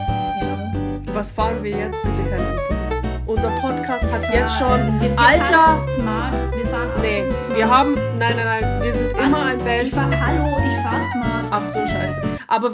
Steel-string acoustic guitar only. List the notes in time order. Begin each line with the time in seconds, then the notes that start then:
0.08 D3 F#3 B3 D4 G4
0.41 D3 F#3 B3 D4 G4
0.74 D3 F#3 B3 D4 G4
1.07 D3 F#3 B3 D4 G4
1.40 D3 F#3 B3 D4 G4
1.72 D3 F#3 B3 D4 G4
2.05 C#3 E3 A3 C#4 F#4
2.38 C#3 E3 A3 C#4 F#4
2.70 B2 F#3 A3 D#4 F#4
3.03 B2 F#3 A3 D#4 F#4
3.36 E3 B3 D4 G4
3.69 E3 B3 D4 G4
4.01 E3 B3 D4 G4
4.34 E3 B3 D4 G4
4.67 C#3 G#3 B3 F4 G#4
5.00 C#3 G#3 B3 F4 G#4
5.33 C#3 G#3 B3 F4 G#4
5.65 C#3 G#3 B3 F4 G#4
5.98 C3 G3 B3 E4 G4
6.32 C3 G3 B3 E4 G4
6.64 C3 G3 B3 E4 G4
6.97 C3 G3 B3 E4 G4
7.30 D3 A3 C4 F#4 A4
7.62 D3 A3 C4 F#4 A4
7.95 D3 A3 C4 F#4 A4
8.28 D3 A3 C4 F#4 A4
8.60 D3 F#3 B3 D4 G4
8.94 D3 F#3 B3 D4 G4
9.27 D3 F#3 B3 D4 G4
9.59 D3 F#3 B3 D4 G4
9.92 C#3 E3 B3 C#4 G4
10.25 C#3 E3 B3 C#4 G4
10.58 C#3 E3 A#3 C#4 F#4
10.91 C#3 E3 A#3 C#4 F#4
11.24 B2 F#3 A3 D4 F#4
11.56 B2 F#3 A3 D4 F#4
11.76 A3 D4 F#4
11.89 B2 F#3 A3 D4 F#4
12.22 B2 F#3 A3 D4 F#4